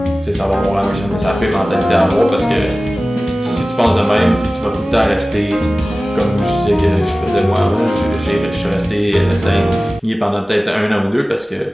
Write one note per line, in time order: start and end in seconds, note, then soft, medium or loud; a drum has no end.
0.00 0.21 C#4 loud
0.05 0.33 D#2 medium
0.05 kick soft
0.05 ride medium
0.34 0.63 C#2 medium
0.34 kick soft
0.34 hi-hat pedal medium
0.34 ride medium
0.52 0.63 A#3 medium
0.52 0.63 D#4 medium
0.52 0.63 G#4 medium
0.52 0.63 C5 medium
0.52 ride soft
0.63 0.91 G#1 medium
0.63 kick soft
0.63 ride medium
0.82 0.92 A#3 medium
0.82 0.92 D#4 medium
0.82 0.92 G#4 medium
0.82 0.92 A#4 medium
0.82 snare medium
0.92 1.21 A#1 medium
0.92 hi-hat pedal medium
0.92 mid tom soft
1.11 1.49 G#3 medium
1.11 mid tom medium
1.21 1.50 C#2 medium
1.21 2.40 C4 loud
1.21 kick medium
1.21 crash medium
1.40 kick medium
1.51 1.80 D#2 medium
1.51 1.96 F3 medium
1.51 1.96 A#3 soft
1.51 1.96 D#4 medium
1.51 1.96 G#4 medium
1.51 kick soft
1.51 hi-hat pedal medium
1.51 ride medium
1.71 1.81 F4 loud
1.81 2.09 F2 medium
1.81 1.98 F4 loud
1.81 kick soft
1.81 ride medium
1.99 2.12 D#4 medium
1.99 snare soft
2.10 2.38 G#2 medium
2.10 2.40 C#4 medium
2.10 kick soft
2.10 hi-hat pedal medium
2.10 ride medium
2.28 ride soft
2.39 2.68 C3 medium
2.39 2.57 A#3 loud
2.39 2.98 D#4 loud
2.39 kick soft
2.39 ride medium
2.57 3.42 G#3 medium
2.57 kick medium
2.57 crash medium
2.68 2.97 C#3 medium
2.68 hi-hat pedal medium
2.86 kick soft
2.86 ride medium
2.97 3.26 B2 medium
2.97 3.58 B3 loud
2.97 kick soft
3.16 snare medium
3.27 3.55 A2 medium
3.27 kick soft
3.27 hi-hat pedal medium
3.27 ride medium
3.45 3.55 F3 medium
3.45 3.55 A#3 medium
3.45 3.56 D#4 medium
3.45 3.56 G#4 medium
3.45 ride soft
3.56 3.85 A#2 medium
3.56 4.73 C4 loud
3.56 kick soft
3.56 ride medium
3.85 4.02 F#2 medium
3.85 kick soft
3.85 hi-hat pedal medium
3.85 ride medium
4.03 muted upright bass stroke soft
4.03 snare soft
4.03 ride medium
4.15 4.32 F2 medium
4.15 4.31 F3 medium
4.15 4.31 A#3 medium
4.15 4.31 D#4 medium
4.15 4.32 G#4 medium
4.15 kick soft
4.33 muted upright bass stroke soft
4.33 kick medium
4.44 4.73 C#2 medium
4.44 hi-hat pedal medium
4.44 ride medium
4.62 4.73 G#3 medium
4.62 4.73 C#4 medium
4.62 4.73 F#4 medium
4.62 4.73 G#4 medium
4.62 ride soft
4.74 5.02 D#2 medium
4.74 5.34 C#4 loud
4.74 kick soft
4.74 ride medium
4.92 kick medium
5.02 5.31 C#2 medium
5.02 kick soft
5.02 hi-hat pedal medium
5.02 ride medium
5.20 ride soft
5.32 5.60 G#1 medium
5.32 5.79 D#4 loud
5.32 kick soft
5.32 ride medium
5.50 5.89 A#3 medium
5.50 5.89 D#4 medium
5.50 5.89 G#4 medium
5.50 5.89 C5 medium
5.50 ride medium
5.60 5.89 D#2 medium
5.60 hi-hat pedal soft
5.60 high tom soft
5.78 6.41 G#3 medium
5.78 kick medium
5.78 crash medium
5.89 6.18 C#2 medium
5.89 6.50 C4 loud
6.20 6.48 C2 medium
6.20 kick soft
6.20 hi-hat pedal medium
6.20 ride medium
6.38 6.48 A#3 medium
6.38 6.48 D#4 medium
6.38 6.68 F4 loud
6.38 6.49 G#4 medium
6.38 6.49 C5 medium
6.38 ride soft
6.48 6.77 A#1 medium
6.48 7.09 G#3 medium
6.48 kick soft
6.48 ride medium
6.67 6.96 D#4 medium
6.67 kick medium
6.78 7.07 F2 medium
6.78 kick soft
6.78 hi-hat pedal soft
6.78 ride medium
6.97 7.29 F#4 loud
6.97 ride soft
7.07 7.36 D#2 medium
7.07 7.68 A#3 loud
7.07 kick soft
7.07 ride medium
7.26 7.41 F4 medium
7.26 snare medium
7.37 7.65 F#2 medium
7.37 7.60 F#4 loud
7.37 kick soft
7.37 hi-hat pedal medium
7.37 ride medium
7.55 7.68 F4 medium
7.55 snare soft
7.55 ride medium
7.66 7.95 G#2 medium
7.66 8.25 C4 medium
7.66 kick soft
7.70 8.12 D#4 medium
7.76 snare soft
7.85 8.23 A#3 medium
7.85 8.23 D#4 medium
7.85 8.24 G#4 medium
7.85 8.24 C5 medium
7.85 snare soft
7.95 8.24 D#2 medium
7.95 kick soft
7.95 hi-hat pedal medium
7.95 ride medium
8.14 ride soft
8.25 8.54 C#2 medium
8.25 8.41 F3 medium
8.25 8.42 A#3 medium
8.25 9.12 C#4 loud
8.25 8.42 D#4 medium
8.25 8.42 G#4 medium
8.25 kick soft
8.25 ride medium
8.54 8.83 A#1 medium
8.54 kick soft
8.54 hi-hat pedal medium
8.54 ride medium
8.72 ride soft
8.83 9.12 G#1 medium
8.83 kick soft
8.83 ride medium
9.12 9.41 F#1 medium
9.12 9.29 F3 medium
9.12 9.29 A#3 medium
9.12 9.29 D#4 medium
9.12 9.29 A#4 medium
9.12 kick soft
9.12 hi-hat pedal medium
9.12 ride medium
9.31 snare soft
9.31 ride soft
9.42 9.70 F1 medium
9.42 9.86 D#3 medium
9.42 9.86 G#3 medium
9.42 9.99 A#3 loud
9.42 9.86 C#4 medium
9.42 9.87 F4 medium
9.42 kick soft
9.42 ride medium
9.71 9.99 A1 loud
9.71 kick soft
9.71 snare soft
9.71 hi-hat pedal medium
9.71 ride medium
9.89 kick medium
9.89 ride soft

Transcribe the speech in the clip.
sais, ça va avoir la méchante, mais c'est la pire mentalité à avoir parce que si tu penses de même, tu vas tout le temps rester comme je disais que je faisais moi-même, je, suis resté estagné pendant peut-être un an ou deux parce que